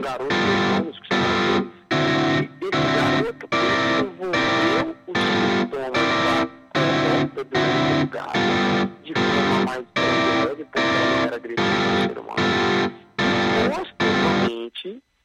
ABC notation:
X:1
M:4/4
L:1/8
Q:"Swing" 1/4=149
K:Gmix
V:1 name="Overdriven electric guitar"
z [G,B,FA] [G,B,FA] z2 [G,B,FA] [G,B,FA] z | z [D,CE^F] [D,CEF] z2 [D,CEF] [D,CEF] z | z [CE_Bd] [CEBd] z2 [CEBd] [CEBd] z | z [G,B,FA] [G,B,FA] z2 [CE_Bd] [CEBd] z |
z [D,CE^F] [D,CEF] z2 [D,CEF] [D,CEF] z | z [G,B,FA] [G,B,FA] z2 [G,B,FA] [G,B,FA] z | z [CE_Bd] [CEBd] z2 [CEBd] [CEBd] z | z [G,B,FA] [G,B,FA] z2 [G,B,FA] [G,B,FA] z |
z [G,B,FA] [G,B,FA] z2 [G,B,FA] [G,B,FA] z |]